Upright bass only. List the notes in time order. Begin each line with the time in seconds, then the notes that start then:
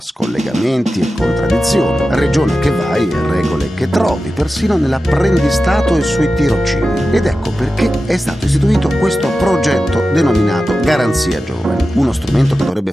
1.18 A#1
1.67 C2
2.15 C#2
2.63 F2
3.12 D#2
3.60 F#2
4.08 F2
4.40 muted upright bass stroke
4.56 D#2
5.05 C#2
5.53 C2
6.01 A#1
6.49 G#1
6.97 F1
7.46 G#1
7.94 A#1
8.43 C#2
8.90 D#2
9.39 F2
9.87 F#2
10.35 G#2
10.68 muted upright bass stroke
10.83 A#2
11.15 muted upright bass stroke
11.31 F2
11.79 D#2
12.28 C#2
12.60 muted upright bass stroke